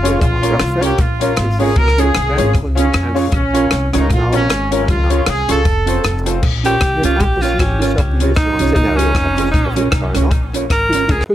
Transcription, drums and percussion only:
0.05 closed hi-hat medium
0.21 kick loud
0.21 closed hi-hat medium
0.43 closed hi-hat medium
0.60 cross-stick loud
0.60 closed hi-hat medium
0.82 closed hi-hat medium
0.98 kick loud
0.98 closed hi-hat medium
1.21 closed hi-hat medium
1.36 cross-stick loud
1.36 closed hi-hat medium
1.60 open hi-hat medium
1.76 kick loud
1.76 closed hi-hat medium
1.88 cross-stick medium
1.98 closed hi-hat medium
2.15 cross-stick loud
2.15 closed hi-hat medium
2.38 closed hi-hat medium
2.55 kick loud
2.55 closed hi-hat medium
2.77 closed hi-hat medium
2.93 cross-stick loud
2.93 closed hi-hat medium
3.16 open hi-hat medium
3.32 kick loud
3.32 closed hi-hat medium
3.55 closed hi-hat medium
3.71 cross-stick loud
3.71 closed hi-hat medium
3.93 cross-stick medium
3.93 closed hi-hat medium
4.10 kick loud
4.10 closed hi-hat medium
4.32 closed hi-hat medium
4.50 cross-stick loud
4.50 closed hi-hat medium
4.72 closed hi-hat medium
4.88 kick loud
4.88 closed hi-hat medium
5.10 closed hi-hat medium
5.26 cross-stick loud
5.26 closed hi-hat medium
5.49 closed hi-hat medium
5.65 kick loud
5.65 closed hi-hat medium
5.87 closed hi-hat medium
6.04 cross-stick loud
6.04 closed hi-hat medium
6.26 closed hi-hat medium
6.43 kick loud
6.43 crash loud
6.65 closed hi-hat medium
6.81 kick loud
6.81 cross-stick loud
6.81 closed hi-hat medium
7.03 closed hi-hat medium
7.20 kick loud
7.20 closed hi-hat medium
7.43 closed hi-hat medium
7.59 kick loud
7.59 cross-stick loud
7.59 closed hi-hat medium
7.82 closed hi-hat medium
7.98 kick loud
7.98 closed hi-hat medium
8.20 closed hi-hat medium
8.36 kick loud
8.36 cross-stick loud
8.36 closed hi-hat medium
8.59 closed hi-hat medium
8.76 kick loud
8.76 closed hi-hat medium
8.99 closed hi-hat medium
9.15 kick loud
9.15 cross-stick loud
9.15 closed hi-hat medium
9.38 closed hi-hat medium
9.54 kick loud
9.54 closed hi-hat medium
9.76 closed hi-hat medium
9.92 kick loud
9.92 cross-stick loud
9.92 closed hi-hat medium
10.15 cross-stick medium
10.15 closed hi-hat medium
10.31 kick loud
10.31 closed hi-hat medium
10.54 closed hi-hat medium
10.70 kick loud
10.70 cross-stick loud
10.70 closed hi-hat medium
10.93 closed hi-hat medium
11.09 kick loud
11.09 closed hi-hat medium
11.21 cross-stick medium

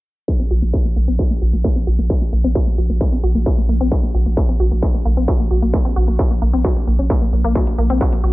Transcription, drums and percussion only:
0.28 kick loud
0.74 kick loud
1.19 kick loud
1.64 kick loud
2.10 kick loud
2.55 kick loud
3.01 kick loud
3.46 kick loud
3.92 kick loud
4.37 kick loud
4.83 kick loud
5.28 kick loud
5.74 kick loud
6.19 kick loud
6.65 kick loud
7.10 kick loud
7.55 kick loud
7.55 closed hi-hat medium
7.67 closed hi-hat medium
7.90 closed hi-hat medium
8.01 kick loud
8.01 closed hi-hat medium
8.12 closed hi-hat medium

